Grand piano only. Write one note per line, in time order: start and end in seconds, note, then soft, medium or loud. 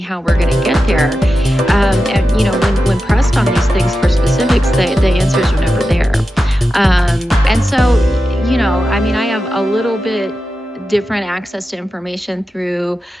0.28 0.62 C3 medium
0.28 0.62 C4 medium
0.28 0.62 E4 medium
0.28 0.62 B4 medium
0.28 0.62 D5 loud
0.65 0.77 C3 medium
0.65 0.77 C4 medium
0.65 0.77 E4 medium
0.65 0.77 B4 medium
0.65 0.77 D5 medium
0.89 1.01 C3 medium
0.89 1.01 C4 medium
0.89 1.01 E4 medium
0.89 1.01 B4 medium
0.89 1.01 G5 medium
1.22 1.37 C3 medium
1.22 1.37 C4 medium
1.22 1.37 E4 medium
1.22 1.37 B4 medium
1.22 1.37 D5 medium
1.59 1.71 C3 loud
1.59 1.71 C4 medium
1.59 1.71 E4 medium
1.59 1.71 B4 medium
1.59 1.71 D5 loud
1.82 2.13 A2 medium
1.82 2.13 C4 medium
1.82 2.13 G4 medium
1.82 2.13 B4 medium
1.82 2.13 D5 medium
2.16 2.49 A2 loud
2.16 2.49 C4 medium
2.16 2.49 G4 medium
2.16 2.49 B4 medium
2.16 2.49 D5 loud
2.53 2.65 A2 medium
2.53 2.65 C4 medium
2.53 2.65 G4 medium
2.53 2.65 B4 medium
2.53 2.65 D5 medium
2.76 2.85 C4 medium
2.76 2.85 G4 medium
2.76 2.85 B4 medium
2.76 2.85 G5 medium
3.09 3.25 A#2 medium
3.09 3.25 A#3 medium
3.09 3.25 F4 medium
3.09 3.25 A4 medium
3.09 3.25 D5 medium
3.46 3.59 A#2 loud
3.46 3.59 A#3 medium
3.46 3.59 F4 medium
3.46 3.59 A4 medium
3.46 3.59 D5 loud
3.70 4.01 A#2 medium
3.70 4.01 A#3 medium
3.70 4.01 F4 medium
3.70 4.01 A4 medium
3.70 4.01 D5 medium
4.03 4.37 C3 loud
4.03 4.37 C4 medium
4.03 4.37 E4 medium
4.03 4.37 B4 medium
4.03 4.37 D5 loud
4.40 4.52 C3 medium
4.40 4.52 C4 medium
4.40 4.52 E4 medium
4.40 4.52 B4 medium
4.40 4.52 D5 medium
4.64 4.76 C3 medium
4.64 4.76 C4 medium
4.64 4.76 E4 medium
4.64 4.76 B4 medium
4.64 4.76 G5 loud
4.97 5.12 C3 medium
4.97 5.12 C4 medium
4.97 5.12 E4 medium
4.97 5.12 B4 medium
4.97 5.12 D5 loud
5.34 5.46 C3 loud
5.34 5.46 C4 medium
5.34 5.46 E4 medium
5.34 5.46 B4 medium
5.34 5.46 D5 loud
5.57 5.88 A2 medium
5.57 5.88 C4 medium
5.57 5.88 G4 medium
5.57 5.88 B4 medium
5.57 5.88 D5 medium
7.78 12.16 C4 medium
7.78 12.17 E4 medium
7.78 12.17 B4 medium
7.78 12.17 D5 medium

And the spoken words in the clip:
how we're going to get there. Um, and you know when when pressed on these things for specifics the, the answers are never there. Um, and so you know i mean i have a little bit different access to information through